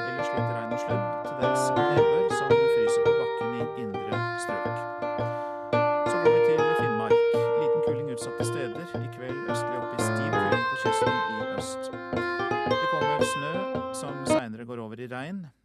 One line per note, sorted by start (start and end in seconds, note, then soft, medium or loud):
0.00 0.33 A#2 medium
0.00 1.75 F4 loud
0.00 0.37 A#4 medium
0.19 0.70 D4 soft
0.37 0.87 A#2 medium
0.71 0.89 D4 soft
0.89 1.40 A#2 medium
0.89 1.23 D4 soft
1.25 1.42 D4 soft
1.42 1.77 C3 medium
1.42 1.97 D4 medium
1.76 1.98 D3 medium
1.76 1.97 F4 medium
1.96 2.47 D#3 medium
1.96 2.85 G4 soft
1.96 2.30 A#4 loud
2.30 2.50 G#4 medium
2.50 3.00 D#3 medium
2.50 3.04 A#4 loud
2.87 3.40 G4 soft
3.05 3.55 D#3 medium
3.05 4.13 A#4 medium
3.41 3.93 G4 soft
3.60 4.09 D#3 medium
3.94 4.11 G4 soft
4.12 4.62 A#2 medium
4.12 6.05 F4 loud
4.48 5.02 D4 soft
4.65 5.15 A#2 medium
5.02 5.20 D4 soft
5.18 5.69 A#2 medium
5.18 5.72 D4 soft
5.73 6.23 A#2 medium
5.73 6.60 D4 medium
6.06 6.80 F4 medium
6.25 6.76 A#2 medium
6.25 6.58 A#4 loud
6.58 7.10 G#4 loud
6.79 7.29 A#2 medium
7.10 10.32 A#4 loud
7.34 7.83 A#2 medium
7.34 8.38 D4 soft
7.87 8.37 A#2 medium
8.21 8.41 F4 soft
8.40 8.90 A#2 medium
8.40 8.75 F4 medium
8.75 9.29 F4 soft
8.94 9.44 A#2 medium
9.29 9.81 F4 soft
9.48 9.97 A#2 medium
9.48 10.53 D4 soft
9.82 9.98 F4 soft
9.98 10.34 A2 medium
9.98 10.52 F4 medium
10.33 10.53 G2 medium
10.33 10.53 G#4 medium
10.52 11.03 F2 medium
10.52 11.01 C5 loud
10.85 11.40 A4 loud
11.01 11.06 B4 medium
11.06 11.56 F2 medium
11.06 11.92 C5 loud
11.40 11.58 C4 soft
11.58 12.09 F2 medium
11.58 12.38 C4 soft
11.93 12.16 F4 soft
12.13 12.63 F2 medium
12.13 12.69 F4 medium
12.39 12.48 G4 medium
12.51 12.69 G#4 medium
12.66 13.16 F2 medium
12.71 13.20 C5 loud
13.01 13.13 A4 medium
13.19 13.69 F2 medium
13.19 14.07 C5 loud
13.54 13.74 C4 soft
13.75 14.23 F2 medium
13.75 14.39 C4 soft
14.08 14.39 F4 soft
14.27 14.39 F2 medium
14.27 14.39 D#4 medium